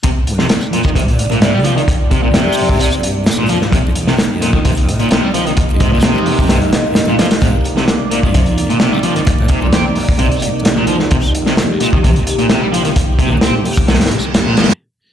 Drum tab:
HH |x---x---x---x---x-x-x-x-x---x-x-|x---x---x---o---x-x-x---x---x---|x---x---x---x---x-x-x-x-x---x-x-|x---x---x---o---x-x-x---x---x-x-|
SD |------o-o---------------o-------|--------o---------------o-----o-|------o-o---------------o-------|--------o-------o---o---o---o-o-|
BD |o-------------o-o---------------|o---o---------o-----------------|o-------------o-o---------------|o---o---------o-----------------|

HH |x---x---x---x---x-x-x-x-x---x-x-|x---x---x---o---x-x-x---x---x---|x---x---x---x---x-x-x-x-x---x-x-|x---x---x---o---xxxxx---x---xxx-|
SD |------o-o---------------o-------|--------o---------------o-----o-|------o-o---------------o-------|--------o-------oooo----o---ooo-|
BD |o-------------o-o---------------|o---o---------o-----------------|o-------------o-o---------------|o---o---------o-----------------|